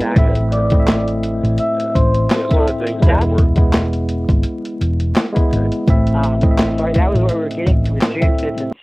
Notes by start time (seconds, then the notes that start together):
Already playing: G#3 B3 E4
0.01 closed hi-hat
0.16 A1 A2 A3 C4 E4 E5, kick, closed hi-hat
0.35 closed hi-hat
0.52 D5 D6, closed hi-hat
0.70 A2 A3 C4 E4 D#5, kick, closed hi-hat
0.79 E5
0.88 snare, clap, closed hi-hat
1.08 closed hi-hat
1.23 closed hi-hat
1.43 A1, closed hi-hat
1.58 E5 E6, closed hi-hat
1.80 closed hi-hat
1.94 A1 C5 C6, kick, closed hi-hat
2.14 closed hi-hat
2.30 snare, clap, closed hi-hat
2.48 A2 A3 C4 E4 E5, kick, closed hi-hat
2.67 closed hi-hat
2.87 closed hi-hat
3.00 E1 G#3 B3 E4, kick, closed hi-hat
3.21 closed hi-hat
3.38 kick, closed hi-hat
3.56 G#3 B3 E4, kick, closed hi-hat
3.73 snare, clap, closed hi-hat
3.93 closed hi-hat
4.09 closed hi-hat
4.29 G#1, kick, closed hi-hat
4.43 closed hi-hat
4.65 closed hi-hat
4.81 E1, closed hi-hat
5.00 closed hi-hat
5.16 snare, clap, closed hi-hat
5.32 G#3 B3 E4, closed hi-hat
5.37 kick
5.52 G#1, closed hi-hat
5.72 closed hi-hat
5.88 A1 A2 A3 C4 E4 E5, kick, closed hi-hat
6.07 closed hi-hat
6.24 closed hi-hat
6.41 A2 A3 C4 E4 D#5, kick, closed hi-hat
6.51 E5
6.58 snare, clap, closed hi-hat
6.78 closed hi-hat
6.94 kick, closed hi-hat
7.14 A1, closed hi-hat
7.29 closed hi-hat
7.51 closed hi-hat
7.67 A1, kick, closed hi-hat
7.85 closed hi-hat
8.01 snare, clap, closed hi-hat
8.19 A2 A3 C4 E4 E5, kick, closed hi-hat
8.38 closed hi-hat
8.58 closed hi-hat